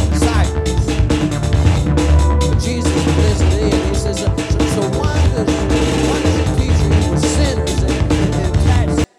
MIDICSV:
0, 0, Header, 1, 5, 480
1, 0, Start_track
1, 0, Tempo, 437956
1, 1680, Time_signature, 4, 2, 24, 8
1, 9908, End_track
2, 0, Start_track
2, 0, Title_t, "Analog synth pad"
2, 0, Program_c, 0, 89
2, 0, Note_on_c, 0, 60, 77
2, 0, Note_on_c, 0, 62, 78
2, 0, Note_on_c, 0, 65, 81
2, 0, Note_on_c, 0, 69, 94
2, 1663, Note_off_c, 0, 69, 0
2, 1681, Note_on_c, 0, 71, 89
2, 3563, Note_off_c, 0, 65, 0
2, 3564, Note_off_c, 0, 62, 0
2, 3582, Note_off_c, 0, 71, 0
2, 3603, Note_on_c, 0, 69, 96
2, 3604, Note_on_c, 0, 64, 73
2, 3606, Note_on_c, 0, 55, 82
2, 7404, Note_off_c, 0, 64, 0
2, 7405, Note_off_c, 0, 55, 0
2, 7443, Note_on_c, 0, 62, 76
2, 7443, Note_on_c, 0, 65, 83
2, 9908, Note_off_c, 0, 60, 0
2, 9908, Note_off_c, 0, 62, 0
2, 9908, Note_off_c, 0, 65, 0
2, 9908, Note_off_c, 0, 69, 0
2, 9908, End_track
3, 0, Start_track
3, 0, Title_t, "Acid bass"
3, 0, Program_c, 1, 38
3, 4, Note_on_c, 1, 45, 75
3, 43, Note_off_c, 1, 45, 0
3, 129, Note_on_c, 1, 50, 75
3, 190, Note_off_c, 1, 50, 0
3, 245, Note_on_c, 1, 38, 87
3, 284, Note_off_c, 1, 38, 0
3, 367, Note_on_c, 1, 38, 104
3, 461, Note_off_c, 1, 38, 0
3, 481, Note_on_c, 1, 36, 98
3, 522, Note_off_c, 1, 36, 0
3, 605, Note_on_c, 1, 38, 78
3, 643, Note_off_c, 1, 38, 0
3, 1200, Note_on_c, 1, 38, 83
3, 1242, Note_off_c, 1, 38, 0
3, 1323, Note_on_c, 1, 50, 100
3, 1362, Note_off_c, 1, 50, 0
3, 1439, Note_on_c, 1, 50, 75
3, 1509, Note_off_c, 1, 50, 0
3, 1561, Note_on_c, 1, 38, 78
3, 1601, Note_off_c, 1, 38, 0
3, 1681, Note_on_c, 1, 38, 83
3, 1783, Note_off_c, 1, 38, 0
3, 1802, Note_on_c, 1, 41, 98
3, 1919, Note_on_c, 1, 45, 76
3, 1935, Note_off_c, 1, 41, 0
3, 1961, Note_off_c, 1, 45, 0
3, 2044, Note_on_c, 1, 50, 77
3, 2108, Note_off_c, 1, 50, 0
3, 2161, Note_on_c, 1, 38, 86
3, 2202, Note_off_c, 1, 38, 0
3, 2286, Note_on_c, 1, 38, 100
3, 2381, Note_off_c, 1, 38, 0
3, 2399, Note_on_c, 1, 36, 99
3, 2441, Note_off_c, 1, 36, 0
3, 2525, Note_on_c, 1, 38, 76
3, 2563, Note_off_c, 1, 38, 0
3, 3120, Note_on_c, 1, 38, 86
3, 3162, Note_off_c, 1, 38, 0
3, 3245, Note_on_c, 1, 50, 97
3, 3283, Note_off_c, 1, 50, 0
3, 3362, Note_on_c, 1, 50, 76
3, 3430, Note_off_c, 1, 50, 0
3, 3486, Note_on_c, 1, 38, 76
3, 3524, Note_off_c, 1, 38, 0
3, 3601, Note_on_c, 1, 36, 82
3, 3704, Note_off_c, 1, 36, 0
3, 3723, Note_on_c, 1, 40, 100
3, 3842, Note_on_c, 1, 43, 76
3, 3859, Note_off_c, 1, 40, 0
3, 3883, Note_off_c, 1, 43, 0
3, 3967, Note_on_c, 1, 48, 76
3, 4029, Note_off_c, 1, 48, 0
3, 4080, Note_on_c, 1, 36, 82
3, 4122, Note_off_c, 1, 36, 0
3, 4205, Note_on_c, 1, 36, 100
3, 4300, Note_off_c, 1, 36, 0
3, 4319, Note_on_c, 1, 35, 97
3, 4361, Note_off_c, 1, 35, 0
3, 4446, Note_on_c, 1, 36, 76
3, 4484, Note_off_c, 1, 36, 0
3, 5041, Note_on_c, 1, 36, 81
3, 5082, Note_off_c, 1, 36, 0
3, 5164, Note_on_c, 1, 48, 95
3, 5203, Note_off_c, 1, 48, 0
3, 5281, Note_on_c, 1, 48, 76
3, 5349, Note_off_c, 1, 48, 0
3, 5404, Note_on_c, 1, 36, 78
3, 5443, Note_off_c, 1, 36, 0
3, 5520, Note_on_c, 1, 36, 84
3, 5623, Note_off_c, 1, 36, 0
3, 5644, Note_on_c, 1, 40, 97
3, 5759, Note_on_c, 1, 43, 81
3, 5775, Note_off_c, 1, 40, 0
3, 5801, Note_off_c, 1, 43, 0
3, 5883, Note_on_c, 1, 48, 75
3, 5948, Note_off_c, 1, 48, 0
3, 5998, Note_on_c, 1, 36, 82
3, 6041, Note_off_c, 1, 36, 0
3, 6123, Note_on_c, 1, 36, 100
3, 6219, Note_off_c, 1, 36, 0
3, 6239, Note_on_c, 1, 35, 96
3, 6281, Note_off_c, 1, 35, 0
3, 6365, Note_on_c, 1, 36, 79
3, 6403, Note_off_c, 1, 36, 0
3, 6847, Note_on_c, 1, 41, 79
3, 6941, Note_off_c, 1, 41, 0
3, 6963, Note_on_c, 1, 40, 80
3, 7030, Note_off_c, 1, 40, 0
3, 7087, Note_on_c, 1, 48, 97
3, 7181, Note_off_c, 1, 48, 0
3, 7203, Note_on_c, 1, 36, 106
3, 7270, Note_off_c, 1, 36, 0
3, 7327, Note_on_c, 1, 40, 98
3, 7421, Note_off_c, 1, 40, 0
3, 7445, Note_on_c, 1, 38, 86
3, 7546, Note_off_c, 1, 38, 0
3, 7569, Note_on_c, 1, 41, 97
3, 7689, Note_on_c, 1, 45, 77
3, 7705, Note_off_c, 1, 41, 0
3, 7726, Note_off_c, 1, 45, 0
3, 7810, Note_on_c, 1, 50, 73
3, 7871, Note_off_c, 1, 50, 0
3, 7922, Note_on_c, 1, 38, 84
3, 7963, Note_off_c, 1, 38, 0
3, 8047, Note_on_c, 1, 38, 100
3, 8141, Note_off_c, 1, 38, 0
3, 8162, Note_on_c, 1, 36, 101
3, 8202, Note_off_c, 1, 36, 0
3, 8288, Note_on_c, 1, 38, 75
3, 8325, Note_off_c, 1, 38, 0
3, 8885, Note_on_c, 1, 38, 83
3, 8924, Note_off_c, 1, 38, 0
3, 9007, Note_on_c, 1, 50, 99
3, 9044, Note_off_c, 1, 50, 0
3, 9123, Note_on_c, 1, 50, 78
3, 9190, Note_off_c, 1, 50, 0
3, 9246, Note_on_c, 1, 38, 80
3, 9284, Note_off_c, 1, 38, 0
3, 9365, Note_on_c, 1, 38, 82
3, 9465, Note_off_c, 1, 38, 0
3, 9488, Note_on_c, 1, 41, 98
3, 9603, Note_on_c, 1, 45, 74
3, 9619, Note_off_c, 1, 41, 0
3, 9643, Note_off_c, 1, 45, 0
3, 9727, Note_on_c, 1, 50, 77
3, 9790, Note_off_c, 1, 50, 0
3, 9842, Note_on_c, 1, 38, 84
3, 9882, Note_off_c, 1, 38, 0
3, 9908, End_track
4, 0, Start_track
4, 0, Title_t, "Detuned saw bass"
4, 0, Program_c, 2, 39
4, 0, Note_on_c, 2, 38, 102
4, 198, Note_off_c, 2, 38, 0
4, 721, Note_on_c, 2, 36, 98
4, 1038, Note_off_c, 2, 36, 0
4, 1083, Note_on_c, 2, 33, 94
4, 1875, Note_off_c, 2, 33, 0
4, 1924, Note_on_c, 2, 38, 99
4, 2358, Note_off_c, 2, 38, 0
4, 2402, Note_on_c, 2, 38, 79
4, 2837, Note_off_c, 2, 38, 0
4, 2883, Note_on_c, 2, 40, 82
4, 3558, Note_off_c, 2, 40, 0
4, 3593, Note_on_c, 2, 36, 97
4, 4033, Note_off_c, 2, 36, 0
4, 6243, Note_on_c, 2, 36, 80
4, 6678, Note_off_c, 2, 36, 0
4, 7210, Note_on_c, 2, 31, 102
4, 7390, Note_off_c, 2, 31, 0
4, 7446, Note_on_c, 2, 38, 98
4, 7879, Note_off_c, 2, 38, 0
4, 8405, Note_on_c, 2, 36, 93
4, 8720, Note_off_c, 2, 36, 0
4, 8772, Note_on_c, 2, 33, 97
4, 9560, Note_off_c, 2, 33, 0
4, 9598, Note_on_c, 2, 38, 98
4, 9908, Note_off_c, 2, 38, 0
4, 9908, End_track
5, 0, Start_track
5, 0, Title_t, "Drums"
5, 126, Note_on_c, 9, 63, 83
5, 236, Note_off_c, 9, 63, 0
5, 237, Note_on_c, 9, 42, 85
5, 239, Note_on_c, 9, 38, 105
5, 346, Note_off_c, 9, 42, 0
5, 349, Note_off_c, 9, 38, 0
5, 371, Note_on_c, 9, 42, 43
5, 480, Note_off_c, 9, 42, 0
5, 481, Note_on_c, 9, 42, 63
5, 590, Note_off_c, 9, 42, 0
5, 720, Note_on_c, 9, 42, 77
5, 724, Note_on_c, 9, 63, 66
5, 830, Note_off_c, 9, 42, 0
5, 833, Note_off_c, 9, 63, 0
5, 850, Note_on_c, 9, 36, 88
5, 959, Note_off_c, 9, 36, 0
5, 960, Note_on_c, 9, 42, 62
5, 965, Note_on_c, 9, 38, 49
5, 1070, Note_off_c, 9, 42, 0
5, 1075, Note_off_c, 9, 38, 0
5, 1083, Note_on_c, 9, 36, 86
5, 1192, Note_off_c, 9, 36, 0
5, 1205, Note_on_c, 9, 42, 79
5, 1208, Note_on_c, 9, 38, 116
5, 1315, Note_off_c, 9, 42, 0
5, 1318, Note_off_c, 9, 38, 0
5, 1325, Note_on_c, 9, 42, 39
5, 1326, Note_on_c, 9, 63, 91
5, 1435, Note_off_c, 9, 42, 0
5, 1436, Note_off_c, 9, 63, 0
5, 1440, Note_on_c, 9, 42, 62
5, 1549, Note_off_c, 9, 42, 0
5, 1566, Note_on_c, 9, 64, 78
5, 1567, Note_on_c, 9, 42, 45
5, 1675, Note_off_c, 9, 64, 0
5, 1676, Note_off_c, 9, 42, 0
5, 1676, Note_on_c, 9, 36, 106
5, 1690, Note_on_c, 9, 46, 75
5, 1785, Note_off_c, 9, 36, 0
5, 1799, Note_off_c, 9, 46, 0
5, 1806, Note_on_c, 9, 38, 42
5, 1916, Note_off_c, 9, 38, 0
5, 1923, Note_on_c, 9, 36, 97
5, 1926, Note_on_c, 9, 42, 71
5, 2032, Note_off_c, 9, 36, 0
5, 2036, Note_off_c, 9, 42, 0
5, 2040, Note_on_c, 9, 63, 98
5, 2150, Note_off_c, 9, 63, 0
5, 2161, Note_on_c, 9, 38, 113
5, 2166, Note_on_c, 9, 42, 86
5, 2271, Note_off_c, 9, 38, 0
5, 2275, Note_off_c, 9, 42, 0
5, 2295, Note_on_c, 9, 42, 38
5, 2397, Note_off_c, 9, 42, 0
5, 2397, Note_on_c, 9, 42, 60
5, 2507, Note_off_c, 9, 42, 0
5, 2525, Note_on_c, 9, 64, 76
5, 2635, Note_off_c, 9, 64, 0
5, 2640, Note_on_c, 9, 42, 93
5, 2644, Note_on_c, 9, 63, 63
5, 2749, Note_off_c, 9, 42, 0
5, 2754, Note_off_c, 9, 63, 0
5, 2772, Note_on_c, 9, 36, 97
5, 2881, Note_off_c, 9, 36, 0
5, 2888, Note_on_c, 9, 42, 64
5, 2997, Note_off_c, 9, 42, 0
5, 3120, Note_on_c, 9, 42, 79
5, 3128, Note_on_c, 9, 38, 105
5, 3230, Note_off_c, 9, 42, 0
5, 3238, Note_off_c, 9, 38, 0
5, 3239, Note_on_c, 9, 63, 89
5, 3248, Note_on_c, 9, 38, 104
5, 3252, Note_on_c, 9, 42, 82
5, 3349, Note_off_c, 9, 63, 0
5, 3358, Note_off_c, 9, 38, 0
5, 3361, Note_off_c, 9, 42, 0
5, 3362, Note_on_c, 9, 38, 101
5, 3369, Note_on_c, 9, 42, 68
5, 3471, Note_off_c, 9, 38, 0
5, 3478, Note_off_c, 9, 42, 0
5, 3486, Note_on_c, 9, 38, 105
5, 3490, Note_on_c, 9, 42, 76
5, 3592, Note_on_c, 9, 36, 111
5, 3595, Note_off_c, 9, 38, 0
5, 3598, Note_off_c, 9, 42, 0
5, 3598, Note_on_c, 9, 42, 85
5, 3702, Note_off_c, 9, 36, 0
5, 3707, Note_off_c, 9, 42, 0
5, 3727, Note_on_c, 9, 38, 54
5, 3837, Note_off_c, 9, 38, 0
5, 3840, Note_on_c, 9, 42, 64
5, 3950, Note_off_c, 9, 42, 0
5, 3971, Note_on_c, 9, 63, 95
5, 4070, Note_on_c, 9, 42, 93
5, 4081, Note_off_c, 9, 63, 0
5, 4081, Note_on_c, 9, 38, 103
5, 4180, Note_off_c, 9, 42, 0
5, 4191, Note_off_c, 9, 38, 0
5, 4195, Note_on_c, 9, 42, 38
5, 4305, Note_off_c, 9, 42, 0
5, 4316, Note_on_c, 9, 42, 69
5, 4426, Note_off_c, 9, 42, 0
5, 4551, Note_on_c, 9, 63, 65
5, 4565, Note_on_c, 9, 42, 79
5, 4660, Note_off_c, 9, 63, 0
5, 4675, Note_off_c, 9, 42, 0
5, 4678, Note_on_c, 9, 36, 82
5, 4788, Note_off_c, 9, 36, 0
5, 4796, Note_on_c, 9, 38, 50
5, 4796, Note_on_c, 9, 42, 61
5, 4905, Note_off_c, 9, 42, 0
5, 4906, Note_off_c, 9, 38, 0
5, 4935, Note_on_c, 9, 36, 97
5, 5036, Note_on_c, 9, 42, 82
5, 5041, Note_on_c, 9, 38, 111
5, 5044, Note_off_c, 9, 36, 0
5, 5146, Note_off_c, 9, 42, 0
5, 5150, Note_off_c, 9, 38, 0
5, 5164, Note_on_c, 9, 63, 102
5, 5170, Note_on_c, 9, 42, 45
5, 5274, Note_off_c, 9, 63, 0
5, 5277, Note_off_c, 9, 42, 0
5, 5277, Note_on_c, 9, 42, 60
5, 5387, Note_off_c, 9, 42, 0
5, 5400, Note_on_c, 9, 42, 45
5, 5412, Note_on_c, 9, 64, 85
5, 5509, Note_off_c, 9, 42, 0
5, 5521, Note_off_c, 9, 64, 0
5, 5521, Note_on_c, 9, 46, 77
5, 5525, Note_on_c, 9, 36, 110
5, 5631, Note_off_c, 9, 46, 0
5, 5635, Note_off_c, 9, 36, 0
5, 5643, Note_on_c, 9, 38, 47
5, 5752, Note_off_c, 9, 38, 0
5, 5755, Note_on_c, 9, 42, 73
5, 5762, Note_on_c, 9, 36, 100
5, 5865, Note_off_c, 9, 42, 0
5, 5871, Note_off_c, 9, 36, 0
5, 5888, Note_on_c, 9, 63, 98
5, 5998, Note_off_c, 9, 63, 0
5, 6002, Note_on_c, 9, 38, 117
5, 6004, Note_on_c, 9, 42, 80
5, 6112, Note_off_c, 9, 38, 0
5, 6114, Note_off_c, 9, 42, 0
5, 6128, Note_on_c, 9, 42, 40
5, 6238, Note_off_c, 9, 42, 0
5, 6244, Note_on_c, 9, 42, 66
5, 6251, Note_on_c, 9, 38, 78
5, 6298, Note_off_c, 9, 38, 0
5, 6298, Note_on_c, 9, 38, 85
5, 6309, Note_off_c, 9, 42, 0
5, 6309, Note_on_c, 9, 42, 63
5, 6358, Note_off_c, 9, 38, 0
5, 6358, Note_on_c, 9, 38, 88
5, 6369, Note_off_c, 9, 42, 0
5, 6369, Note_on_c, 9, 42, 71
5, 6370, Note_on_c, 9, 64, 65
5, 6424, Note_off_c, 9, 42, 0
5, 6424, Note_on_c, 9, 42, 64
5, 6429, Note_off_c, 9, 38, 0
5, 6429, Note_on_c, 9, 38, 87
5, 6478, Note_off_c, 9, 42, 0
5, 6478, Note_on_c, 9, 42, 62
5, 6480, Note_off_c, 9, 64, 0
5, 6483, Note_on_c, 9, 63, 72
5, 6489, Note_off_c, 9, 38, 0
5, 6489, Note_on_c, 9, 38, 85
5, 6545, Note_off_c, 9, 38, 0
5, 6545, Note_on_c, 9, 38, 86
5, 6550, Note_off_c, 9, 42, 0
5, 6550, Note_on_c, 9, 42, 64
5, 6593, Note_off_c, 9, 63, 0
5, 6606, Note_off_c, 9, 42, 0
5, 6606, Note_on_c, 9, 42, 68
5, 6610, Note_off_c, 9, 38, 0
5, 6610, Note_on_c, 9, 38, 77
5, 6656, Note_off_c, 9, 38, 0
5, 6656, Note_on_c, 9, 38, 85
5, 6660, Note_off_c, 9, 42, 0
5, 6660, Note_on_c, 9, 42, 69
5, 6724, Note_off_c, 9, 38, 0
5, 6724, Note_off_c, 9, 42, 0
5, 6724, Note_on_c, 9, 38, 97
5, 6724, Note_on_c, 9, 42, 80
5, 6833, Note_off_c, 9, 38, 0
5, 6833, Note_off_c, 9, 42, 0
5, 6846, Note_on_c, 9, 38, 101
5, 6846, Note_on_c, 9, 42, 81
5, 6956, Note_off_c, 9, 38, 0
5, 6956, Note_off_c, 9, 42, 0
5, 6961, Note_on_c, 9, 38, 54
5, 7070, Note_off_c, 9, 38, 0
5, 7082, Note_on_c, 9, 36, 78
5, 7083, Note_on_c, 9, 42, 61
5, 7090, Note_on_c, 9, 63, 92
5, 7191, Note_off_c, 9, 36, 0
5, 7193, Note_off_c, 9, 42, 0
5, 7200, Note_off_c, 9, 63, 0
5, 7209, Note_on_c, 9, 36, 90
5, 7209, Note_on_c, 9, 42, 59
5, 7319, Note_off_c, 9, 36, 0
5, 7319, Note_off_c, 9, 42, 0
5, 7323, Note_on_c, 9, 38, 36
5, 7433, Note_off_c, 9, 38, 0
5, 7445, Note_on_c, 9, 36, 99
5, 7449, Note_on_c, 9, 42, 82
5, 7555, Note_off_c, 9, 36, 0
5, 7559, Note_off_c, 9, 42, 0
5, 7567, Note_on_c, 9, 38, 56
5, 7677, Note_off_c, 9, 38, 0
5, 7684, Note_on_c, 9, 42, 64
5, 7794, Note_off_c, 9, 42, 0
5, 7803, Note_on_c, 9, 63, 83
5, 7913, Note_off_c, 9, 63, 0
5, 7920, Note_on_c, 9, 42, 92
5, 7928, Note_on_c, 9, 38, 107
5, 8030, Note_off_c, 9, 42, 0
5, 8037, Note_off_c, 9, 38, 0
5, 8039, Note_on_c, 9, 42, 45
5, 8149, Note_off_c, 9, 42, 0
5, 8156, Note_on_c, 9, 42, 71
5, 8266, Note_off_c, 9, 42, 0
5, 8404, Note_on_c, 9, 42, 86
5, 8404, Note_on_c, 9, 63, 55
5, 8513, Note_off_c, 9, 63, 0
5, 8514, Note_off_c, 9, 42, 0
5, 8525, Note_on_c, 9, 36, 88
5, 8635, Note_off_c, 9, 36, 0
5, 8636, Note_on_c, 9, 42, 62
5, 8647, Note_on_c, 9, 38, 52
5, 8745, Note_off_c, 9, 42, 0
5, 8757, Note_off_c, 9, 38, 0
5, 8772, Note_on_c, 9, 36, 87
5, 8879, Note_on_c, 9, 42, 81
5, 8881, Note_off_c, 9, 36, 0
5, 8883, Note_on_c, 9, 38, 124
5, 8988, Note_off_c, 9, 42, 0
5, 8993, Note_off_c, 9, 38, 0
5, 8996, Note_on_c, 9, 63, 99
5, 9006, Note_on_c, 9, 42, 40
5, 9106, Note_off_c, 9, 63, 0
5, 9116, Note_off_c, 9, 42, 0
5, 9121, Note_on_c, 9, 42, 64
5, 9230, Note_off_c, 9, 42, 0
5, 9242, Note_on_c, 9, 64, 72
5, 9249, Note_on_c, 9, 42, 42
5, 9352, Note_off_c, 9, 64, 0
5, 9358, Note_on_c, 9, 46, 80
5, 9359, Note_off_c, 9, 42, 0
5, 9366, Note_on_c, 9, 36, 97
5, 9468, Note_off_c, 9, 46, 0
5, 9475, Note_off_c, 9, 36, 0
5, 9489, Note_on_c, 9, 38, 45
5, 9591, Note_on_c, 9, 42, 71
5, 9597, Note_on_c, 9, 36, 95
5, 9598, Note_off_c, 9, 38, 0
5, 9700, Note_off_c, 9, 42, 0
5, 9707, Note_off_c, 9, 36, 0
5, 9729, Note_on_c, 9, 63, 80
5, 9839, Note_off_c, 9, 63, 0
5, 9839, Note_on_c, 9, 38, 112
5, 9844, Note_on_c, 9, 42, 86
5, 9908, Note_off_c, 9, 38, 0
5, 9908, Note_off_c, 9, 42, 0
5, 9908, End_track
0, 0, End_of_file